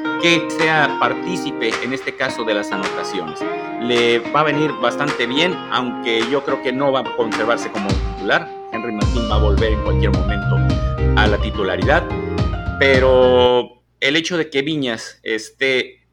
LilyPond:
<<
  \new Staff \with { instrumentName = "Clean electric guitar" } { \time 4/4 \key c \minor \tempo 4 = 107 bes'16 c''8. bes'8 bes'16 g'4.~ g'16 r8 | ees'8. bes'16 aes'8. g'16 f'4. ees'8 | bes'16 c''8. bes'8 bes'16 aes'4.~ aes'16 ees'8~ | ees'8 bes'8 g'8 f'16 g'4.~ g'16 f'8 |
c''16 d''8. c''8 bes'8 ees''16 f''8. ees''8 g'8 | c''16 d''8. c''8 aes'8 ees''16 f''8. ees''8 aes'8 | }
  \new Staff \with { instrumentName = "Analog polysynth" } { \time 4/4 \key c \minor <c' ees' bes'>16 r16 <c' ees' bes'>8 r16 <c' ees' f'>16 r16 <c' ees' bes'>4~ <c' ees' bes'>16 r4 | r8. <ees' f' aes'>8. r8 <ees' f' aes'>4~ <ees' f' aes'>16 r8. | <c' f' aes'>16 r16 <c' f' aes'>8 r16 <c' f' aes'>16 r16 <c' f' aes'>4~ <c' f' aes'>16 r4 | r8. <d' ees' g'>8. r2 r8 |
<c' ees' bes'>8. r8 <c' ees' bes'>8. r8. <c' ees' bes'>8 r16 <c' ees' bes'>8 | r8 <ees' f' aes'>16 r16 <ees' f' g'>4~ <ees' f' g'>16 r4. r16 | }
  \new Staff \with { instrumentName = "Upright bass" } { \clef bass \time 4/4 \key c \minor r1 | r1 | r1 | r1 |
r8 c,4 c,4 c,4 c,8~ | c,8 f,4 f,4 f,4 f,8 | }
  \new DrumStaff \with { instrumentName = "Drums" } \drummode { \time 4/4 r4 hc4 r4 hc4 | r4 hc4 r4 hc4 | r4 hc4 r4 hc4 | r4 hc8. hc16 <bd sn>4 r4 |
<cymc bd sn>4 <bd sn>4 <bd sn>4 <bd sn>4 | <bd sn>4 <bd sn>4 <bd sn>4 <bd sn>4 | }
>>